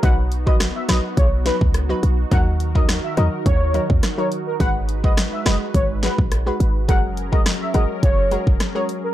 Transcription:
<<
  \new Staff \with { instrumentName = "Soft synth lead" } { \time 4/4 \key ees \minor \tempo 4 = 105 fis''16 r8 dis''16 r16 fes''16 dis''16 r16 des''16 r16 b'16 r4 r16 | ges''16 r8 ees''16 r16 fes''16 ees''16 r16 des''8. r8 des''16 r16 bes'16 | ges''16 r8 ees''16 r16 fes''16 ees''16 r16 des''16 r16 ces''16 r4 r16 | ges''16 r8 ees''16 r16 fes''16 ees''16 r16 des''8. r8 des''16 r16 bes'16 | }
  \new Staff \with { instrumentName = "Synth pluck" } { \time 4/4 \key ees \minor <fis dis' b'>16 r8 <fis dis' b'>16 r8 <fis dis' b'>16 r8. <fis dis' b'>16 r8 <fis dis' b'>16 r8 | <ges ees' bes'>16 r8 <ges ees' bes'>16 r8 <ges ees' bes'>16 r8. <ges ees' bes'>16 r8 <ges ees' bes'>16 r8 | <aes ges' ces''>16 r8 <aes ges' ces''>16 r8 <aes ges' ces''>16 r8. <aes ges' ces''>16 r8 <aes ges' ces''>16 r8 | <aes ges' bes'>16 r8 <aes ges' bes'>16 r8 <aes ges' bes'>16 r8. <aes ges' bes'>16 r8 <aes ges' bes'>16 r8 | }
  \new Staff \with { instrumentName = "Analog synth pad" } { \time 4/4 \key ees \minor << { <b fis'>1 | <ees bes'>1 | <aes ces''>1 | <ges des' bes'>1 | } \\ { dis'1~ | dis'1~ | dis'1 | aes'1 | } >> }
  \new Staff \with { instrumentName = "808-style bass" } { \clef bass \time 4/4 \key ees \minor b,,4~ b,,16 r16 bes,,16 r16 b,,8. des,8. b,,8 | ees,4~ ees,16 r16 fes,16 r16 ees,8. ees,16 r4 | aes,,4~ aes,,16 r16 ges,,16 r16 aes,,8. bes,,8. aes,,8 | ges,,4~ ges,,16 r16 aes,,16 r16 ges,,8. ges,,16 r4 | }
  \new DrumStaff \with { instrumentName = "Drums" } \drummode { \time 4/4 <hh bd>8 hh16 bd16 <hh ss sn>8 <hh ss sn>8 <hh bd>8 <hh sn>16 bd16 <hh ss>8 hh8 | <hh bd>8 hh16 bd16 <hh ss sn>8 hh8 <hh bd>8 hh16 bd16 <hh ss sn>8 hh8 | <hh bd>8 hh16 bd16 <hh ss sn>8 <hh ss sn>8 <hh bd>8 <hh sn>16 bd16 <hh ss>8 hh8 | <hh bd>8 hh16 bd16 <hh ss sn>8 hh8 <hh bd>8 hh16 bd16 <hh ss sn>8 hh8 | }
>>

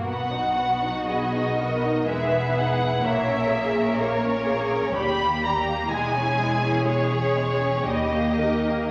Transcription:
<<
  \new Staff \with { instrumentName = "Violin section" } { \time 3/4 \key b \major \tempo 4 = 62 fis''4 dis''4 e''8 fis''8 | e''4 cis''4 b''8 ais''8 | gis''4 cis''4 dis''4 | }
  \new Staff \with { instrumentName = "Viola section" } { \time 3/4 \key b \major r4 gis'8 ais'8 b'4 | cis''8 gis'8 ais'8 gis'8 g'4 | e'4 gis'4 g'8 ais'8 | }
  \new Staff \with { instrumentName = "Violin section" } { \time 3/4 \key b \major << { fis'2 gis'4 | ais'2 g'4 | gis'2 g'4 | } \\ { b16 dis'16 b16 dis'16 b16 dis'16 b16 dis'16 gis16 b16 dis'16 e'16 | ais16 cis'16 ais16 cis'16 ais16 cis'16 ais16 cis'16 g16 ais16 g16 ais16 | gis16 cis'16 gis16 cis'16 gis16 cis'16 gis16 cis'16 g16 ais16 dis'16 ais16 | } >> }
  \new Staff \with { instrumentName = "Cello section" } { \clef bass \time 3/4 \key b \major b,2 e,4 | ais,2 dis,4 | e,2 dis,4 | }
  \new Staff \with { instrumentName = "Double bass section" } { \clef bass \time 3/4 \key b \major b,,2 e,,4 | ais,,2 dis,4 | e,,2 dis,4 | }
>>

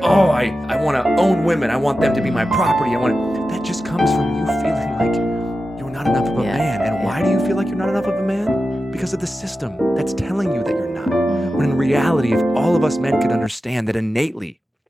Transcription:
\new Staff \with { instrumentName = "Upright piano" } { \time 6/8 \key d \minor \tempo 4. = 56 << { d''4 e''8 f''8 r4 | \key f \major e''8. c'''16 a''2 | g''8. f''16 e''8 f''4. | g''8. f''16 e''8 d''8. c''16 d''8 |
e''4. <e' bes'>8. <f' d''>16 <e' c''>8 | <f' d''>4. <f' c''>4 <a' f''>8 | } \\ { d,4. <a d' f'>4. | a,,4. <a c' e'>4. | <d, a d' f'>4. <bes,, bes d' f'>4. | <bes,, bes des' f'>4. <b,, gis d' f'>4. |
c,4. <g c' g'>4. | f,8 <a c' f'>8 <a c' f'>8 <a c'>8 <a c' f'>8 <a c' f'>8 | } >> }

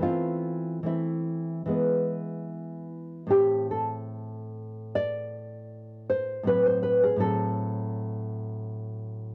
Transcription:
\new Staff \with { instrumentName = "Nylon-string guitar" } { \time 4/4 \key a \minor \tempo 4 = 76 << { f'4 e'2~ e'8 r8 | g'8 a'4. d''4. c''8 | b'16 c''16 b'16 gis'16 a'2~ a'8 r8 | } \\ { <e a c'>4 <e a c'>4 <e gis b>2 | <a, a c'>1 | <a, fis c'>4 <a, fis c'>2. | } >> }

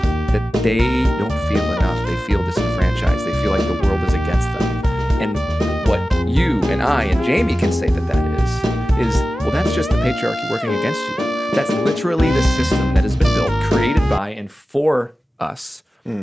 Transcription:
<<
  \new Staff \with { instrumentName = "Trumpet" } { \time 4/4 \key ees \major \tempo 4 = 118 g'4 r8 bes'4 d''8 ees''8 bes'8 | c''8 bes'8 d''8 c''8 d''4. g'8~ | g'4. bes'4 d''8 ees''8 bes'8 | c''8 bes'8 aes'8 g'8 f'4 r8 g'8~ |
g'4. bes'4 d''4 f''8~ | f''4 c''4 d''4. r8 | c''4. r8 d''8 bes'8 bes'8 aes'8 | }
  \new Staff \with { instrumentName = "Upright piano" } { \time 4/4 \key ees \major <bes ees' g'>8. r16 <bes ees' bes'>8. r16 <bes ees' g'>8. r16 <bes ees' g'>8 <bes d' f'>8~ | <bes d' f'>8 r8 <bes d' f'>8. r16 <bes d' f'>8. r16 <bes d' f'>8. r16 | <bes ees' g'>8. r16 <bes ees' g'>8. r16 <bes ees' f' g'>8. r16 <bes ees' f' g'>8. r16 | <c' f' aes'>8. r16 <c' f' aes'>8. r16 <c' f' g' aes'>8. r16 <c' f' aes'>8. r16 |
<bes ees' g'>8. r16 <bes ees' g'>8. r16 <bes ees' g'>8. r16 <bes ees' bes'>8 <bes d' f'>8~ | <bes d' f'>8 r8 <bes d' aes'>8. r16 <bes d' f'>8. r16 <bes d' g' aes'>8. r16 | <g c' ees' g'>8. r16 <g c' ees' g'>8. r16 <bes d' f' bes'>8. r16 <bes d' f' a' bes'>8. r16 | }
  \new Staff \with { instrumentName = "Fingered electric bass" } { \clef bass \time 4/4 \key ees \major ees,8 bes,,8 bes,,8 c,8. r16 d,16 ees,8. bes,,8~ | bes,,8 f,8 bes,,8 bes,,8. r16 c,16 d,8. fes,8 | ees,8 bes,,8 bes,,8 c,8. r16 d,16 ees,8. ges,8 | f,8 c,8 c,8 d,8. r16 ees,16 f,8. fes,8 |
ees,8 bes,,8 bes,,8 c,8. r16 d,16 ees,8. bes,,8 | r1 | c,8. ees,16 c,8. c,16 bes,,8 aes,,4 des,8 | }
  \new DrumStaff \with { instrumentName = "Drums" } \drummode { \time 4/4 <hh bd>8 <hh bd>8 <hh sn>8 <hh bd>8 <hh bd>8 hh8 <hh sn>8 <hho bd>16 sn16 | hh8 <hh bd>8 <hh sn>8 <hh bd>16 sn16 <hh bd>8 hh16 sn16 <hh sn>8 <hh bd>8 | <hh bd>8 <hh bd>8 <hh sn>8 <hh bd>16 sn16 <hh bd>8 hh16 sn16 <hh sn>8 <hh bd>8 | <hh bd>8 <hh bd>8 <hh sn>8 hh16 sn16 <hh bd>8 hh16 sn16 <hh sn>8 <hho bd>8 |
<hh bd>8 <hh bd>8 <hh sn>8 <hh bd>16 sn16 <hh bd>8 hh16 sn16 <hh sn>8 <hh bd>8 | r4 r4 \tuplet 3/2 { sn8 r8 sn8 sn8 sn8 r8 } | <cymc bd>8 <hh bd>8 <hh sn>8 <hh bd>16 sn16 <hh bd>8 hh8 <hh sn>8 <hho bd>16 sn16 | }
>>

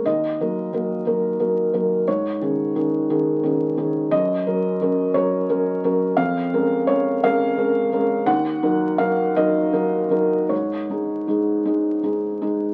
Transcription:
\new Staff \with { instrumentName = "Felt piano" } { \time 6/8 \key aes \mixolydian \tempo 4. = 58 << { ees''2. | des''4 r2 | ees''4. des''4. | f''4 des''8 f''4. |
ges''4 f''8 ees''4. | des''2~ des''8 r8 | } \\ { ees,8 <ges bes bes'>8 <ges bes bes'>8 <ges bes bes'>8 <ges bes bes'>8 <ges bes bes'>8 | aes,8 <ees des' aes'>8 <ees des' aes'>8 <ees des' aes'>8 <ees des' aes'>8 <ees des' aes'>8 | ges,8 <ges des' bes'>8 <ges des' bes'>8 <ges des' bes'>8 <ges des' bes'>8 <ges des' bes'>8 | f,8 <aes des' bes'>8 <aes des' bes'>8 <aes des' bes'>8 <aes des' bes'>8 <aes des' bes'>8 |
ees,8 <ges ees' bes'>8 <ges ees' bes'>8 <ges ees' bes'>8 <ges ees' bes'>8 <ges ees' bes'>8 | aes,8 <aes ees' aes'>8 <aes ees' aes'>8 <aes ees' aes'>8 <aes ees' aes'>8 <aes ees' aes'>8 | } >> }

